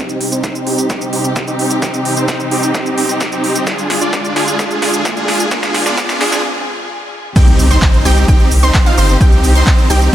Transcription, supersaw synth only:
0.00 0.29 C4 medium
0.00 0.29 D#4 medium
0.00 0.29 G4 medium
0.32 0.64 C4 medium
0.32 0.64 D#4 medium
0.32 0.64 C5 medium
0.67 0.87 C4 loud
0.67 0.87 D#4 medium
0.67 0.87 G4 loud
0.90 1.10 C4 medium
0.90 1.10 D#4 medium
0.90 1.10 G4 loud
1.13 1.40 C4 medium
1.13 1.40 D#4 medium
1.13 1.40 G4 medium
1.48 1.79 C4 medium
1.48 1.79 D#4 medium
1.48 1.79 G4 medium
1.82 2.14 C4 medium
1.82 2.14 D#4 medium
1.82 2.14 G4 medium
2.17 2.49 C4 medium
2.17 2.49 D#4 medium
2.17 2.49 C5 loud
2.51 2.72 C4 medium
2.51 2.72 D#4 medium
2.51 2.72 G4 loud
2.75 2.95 C4 medium
2.75 2.95 G4 loud
2.98 3.25 C4 medium
2.98 3.25 D#4 medium
2.98 3.25 G4 medium
3.32 3.64 C4 medium
3.32 3.64 D#4 medium
3.32 3.64 G4 medium
3.67 3.99 D4 medium
3.67 3.99 F4 medium
3.67 3.99 G#4 medium
4.01 4.33 D4 medium
4.01 4.33 F4 medium
4.01 4.33 D5 loud
4.36 4.56 D4 loud
4.36 4.56 F4 medium
4.36 4.56 G#4 loud
4.59 4.79 D4 medium
4.59 4.79 F4 medium
4.59 4.79 G#4 loud
4.82 5.09 D4 medium
4.82 5.09 F4 medium
4.82 5.09 G#4 medium
5.17 5.49 D4 medium
5.17 5.49 F4 medium
5.17 5.49 G#4 medium
5.51 5.83 D4 medium
5.51 5.83 F4 medium
5.51 5.83 G#4 medium
5.86 6.18 D4 medium
5.86 6.18 F4 medium
5.86 6.18 D5 loud
6.21 6.41 D4 loud
6.21 6.41 F4 loud
6.21 6.41 G#4 loud
7.36 7.68 C4 medium
7.36 7.68 D#4 medium
7.36 7.68 G4 medium
7.70 8.02 C4 medium
7.70 8.02 D#4 medium
7.70 8.02 C5 loud
8.05 8.25 C4 loud
8.05 8.26 D#4 medium
8.05 8.26 G4 loud
8.28 8.49 C4 medium
8.28 8.49 D#4 medium
8.28 8.49 G4 loud
8.63 8.83 C4 loud
8.63 8.83 D#4 medium
8.63 8.83 C5 loud
8.86 8.95 C4 loud
8.86 8.95 D#4 loud
8.86 8.95 F4 loud
8.98 9.15 C4 medium
8.98 9.15 D#4 medium
8.98 9.15 C5 loud
9.21 9.53 C4 medium
9.21 9.53 D#4 medium
9.21 9.53 G4 medium
9.56 9.87 C4 medium
9.56 9.87 D#4 medium
9.56 9.87 C5 loud
9.90 10.10 C4 loud
9.90 10.10 D#4 medium
9.90 10.10 G4 loud

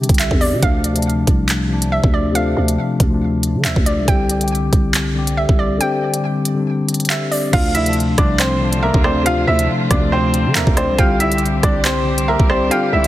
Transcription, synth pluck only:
0.19 0.40 E5 medium
0.41 0.61 D5 medium
0.63 1.03 F5 medium
1.92 2.13 E5 medium
2.14 2.34 D5 medium
2.35 2.76 F5 medium
3.65 3.85 E5 medium
3.86 4.07 D5 medium
4.08 4.48 G5 loud
5.37 5.58 E5 medium
5.59 5.79 D5 medium
5.81 6.21 G5 loud
7.10 7.31 E5 medium
7.31 7.52 D5 medium
7.53 7.94 F5 medium
8.83 9.03 E5 medium
9.04 9.25 D5 medium
9.26 9.67 F5 medium
10.55 10.76 E5 medium
10.77 10.97 D5 medium
10.98 11.39 G5 loud
12.28 12.49 E5 medium
12.50 12.70 D5 medium
12.71 13.07 G5 medium

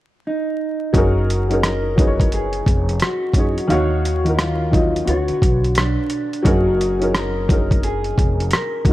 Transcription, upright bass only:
0.94 2.62 F#1 loud
2.67 2.98 F1 medium
3.34 3.54 F#1 medium
3.70 5.04 D#2 medium
5.07 5.28 D2 medium
5.29 muted upright bass stroke soft
5.42 5.94 B1 medium
6.45 8.14 F#1 loud
8.18 8.50 F1 medium
8.85 8.92 F#1 medium

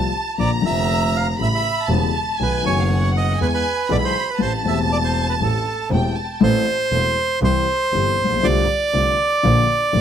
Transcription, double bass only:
0.38 0.60 A#1 medium
0.64 1.36 F1 medium
1.40 1.61 A1 medium
1.89 2.10 E1 medium
2.40 2.61 B1 medium
2.65 3.37 F#1 medium
3.40 3.61 E2 medium
3.90 4.11 B1 medium
4.40 4.61 A1 medium
4.65 5.37 E1 medium
5.40 5.62 A1 medium
5.91 6.12 E1 medium
6.41 6.63 A1 medium
6.92 7.13 E1 medium
7.42 7.63 C2 loud
7.92 8.14 G1 medium
8.18 8.42 A#1 medium
8.43 8.64 C2 loud
8.94 9.14 C2 medium
9.44 9.65 A#1 medium
9.94 10.00 F1 medium

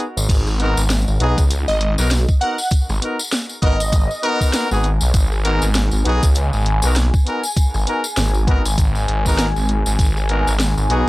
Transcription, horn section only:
0.59 0.82 B3 medium
0.59 0.82 D#4 medium
0.59 0.82 F#4 medium
0.59 0.82 A#4 medium
1.20 1.42 B3 medium
1.20 1.42 D#4 medium
1.20 1.42 F#4 medium
1.20 1.42 G#4 loud
1.99 2.09 B3 medium
1.99 2.09 D#4 medium
1.99 2.09 F#4 medium
1.99 2.09 A#4 loud
2.41 2.56 B3 medium
2.41 2.56 D#4 medium
2.41 2.56 F#4 medium
2.41 2.56 A#4 medium
3.02 3.17 B3 medium
3.02 3.17 D#4 medium
3.02 3.17 F#4 medium
3.02 3.17 A#4 medium
3.62 3.78 B3 loud
3.62 3.78 D#4 loud
3.62 3.78 F#4 loud
3.62 3.78 A#4 loud
4.23 4.67 B3 loud
4.23 4.67 D#4 medium
4.23 4.67 F#4 medium
4.23 4.67 A#4 loud
4.71 4.90 B3 medium
4.71 4.90 D#4 medium
4.71 4.90 F#4 medium
4.71 4.90 G#4 medium
5.45 5.67 B3 medium
5.45 5.67 D#4 medium
5.45 5.67 F#4 medium
5.45 5.67 A#4 loud
6.05 6.27 B3 loud
6.05 6.27 D#4 medium
6.05 6.27 F#4 medium
6.05 6.27 G#4 loud
6.84 6.94 B3 medium
6.84 6.94 D#4 medium
6.84 6.94 F#4 medium
6.84 6.94 A#4 loud
7.26 7.41 B3 medium
7.26 7.41 D#4 medium
7.26 7.41 F#4 medium
7.26 7.41 A#4 medium
7.87 8.02 B3 medium
7.87 8.02 D#4 medium
7.87 8.02 F#4 medium
7.87 8.02 A#4 medium
8.48 8.63 B3 loud
8.48 8.63 D#4 medium
8.48 8.63 F#4 medium
8.48 8.63 A#4 loud
9.26 9.45 B3 loud
9.26 9.45 D#4 medium
9.26 9.45 F#4 medium
9.26 9.45 A#4 loud
10.29 10.51 B3 medium
10.29 10.51 D#4 medium
10.29 10.51 F#4 medium
10.29 10.51 A#4 medium
10.90 11.08 B3 loud
10.90 11.08 D#4 medium
10.90 11.08 F#4 medium
10.90 11.08 G#4 loud

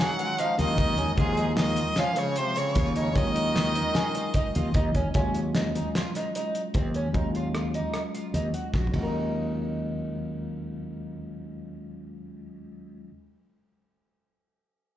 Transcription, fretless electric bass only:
0.59 0.74 D#2 medium
0.78 0.94 D#2 medium
0.99 1.06 D#2 medium
1.18 1.80 D#2 medium
2.76 3.07 D#2 medium
3.16 3.78 D#2 medium
4.56 4.71 D#2 medium
4.75 4.90 D#2 medium
4.95 5.03 D#2 medium
5.15 5.78 D#2 medium
6.75 7.06 D#2 medium
7.15 7.78 D#2 medium
8.34 8.50 D#2 medium
8.74 8.90 A#1 medium
8.94 13.09 D#2 medium

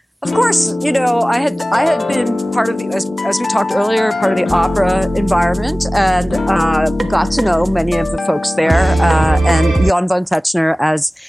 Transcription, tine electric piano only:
0.25 2.07 F3 medium
0.25 2.08 C4 medium
0.25 2.09 D4 medium
0.31 2.10 E4 medium
0.31 1.59 A4 medium
1.60 1.73 E5 medium
1.60 1.73 A5 medium
1.74 1.86 C5 medium
1.74 1.86 F5 medium
1.86 2.00 A4 medium
1.86 1.99 D5 medium
2.00 2.25 G4 medium
2.00 2.25 C5 medium
2.09 4.17 G3 medium
2.09 4.18 B3 medium
2.09 4.19 D4 medium
2.14 4.20 F4 medium
2.14 4.21 A4 medium
3.18 3.42 B5 medium
3.44 3.69 A5 medium
3.71 3.95 G5 medium
3.97 4.10 F5 medium
4.11 4.47 F5 medium
4.22 4.49 G3 medium
4.22 4.49 B3 medium
4.22 4.50 D4 medium
4.22 4.50 F4 medium
4.22 4.50 A4 medium
4.46 6.28 F3 medium
4.46 6.29 A3 medium
4.46 6.30 C4 medium
4.52 6.31 E4 medium
4.52 6.32 A4 medium
6.30 8.38 G3 medium
6.30 8.39 A#3 medium
6.30 8.40 D4 medium
6.36 8.41 E4 medium
6.36 8.42 A#4 medium
7.92 8.16 D5 medium
8.18 8.67 G5 medium
8.67 9.90 F3 medium
8.67 9.90 C4 medium
8.67 9.90 D4 medium
8.73 9.90 E4 medium
8.73 9.90 A4 medium

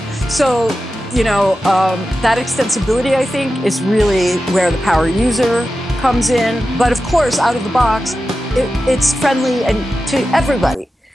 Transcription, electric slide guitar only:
3.50 3.88 C4 medium
3.86 4.21 F4 loud
4.22 4.71 F4 loud
4.70 5.41 G4 loud
5.41 5.76 F4 loud
5.78 6.14 F4 loud
6.12 6.59 D4 medium
6.60 7.04 C4 medium
7.32 7.67 F4 loud
7.67 8.04 E4 loud
8.04 8.50 G4 loud
8.51 8.60 A4 loud
8.60 8.73 G4 loud
8.75 8.97 E4 loud
8.97 9.46 D4 loud
9.45 9.69 C4 medium
9.68 10.01 E4 loud
10.04 10.16 D4 medium
10.16 10.74 C4 loud

